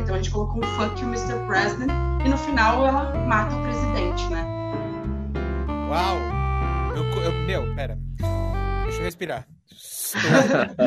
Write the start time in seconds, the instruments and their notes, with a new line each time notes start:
Already playing: upright bass F1, tenor saxophone B3
0.61 upright bass F#1, upright piano C#3 F#3 A#3 F4, tenor saxophone G#4
0.95 tenor saxophone F#4
1.25 upright bass A#1
1.55 upright piano C#3 F#3 A#3 F4, tenor saxophone F4
1.88 upright bass C2, tenor saxophone F4
2.20 tenor saxophone D#4
2.40 muted upright bass stroke
2.51 upright bass C#2
2.83 tenor saxophone C#4
3.14 upright bass E1, upright piano D3 G3 A#3 E4, tenor saxophone E4
3.47 tenor saxophone D4
3.77 upright bass G1
4.11 tenor saxophone F4
4.30 tenor saxophone E4
4.41 upright bass A1
4.72 upright piano C#3 G3 A3 D#4
4.80 upright piano E4
4.92 muted upright bass stroke
5.04 upright bass C#2
5.35 upright piano E3 G3 C4 F4
5.67 upright bass D2, tenor saxophone D4
6.00 tenor saxophone F4
6.30 upright bass C2, tenor saxophone G4
6.61 upright piano E3 G3 C4 F4
6.90 upright bass B1, tenor saxophone B4
6.95 tenor saxophone A4
7.56 upright bass F1
8.20 upright bass F#1, tenor saxophone E4
8.54 tenor saxophone G4
8.83 upright bass A1, tenor saxophone A4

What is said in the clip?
Então a gente colocou um fuck you Mr. President e no final ela mata o presidente, né? Uau! Eu, eu meu, pera. Deixa eu respirar.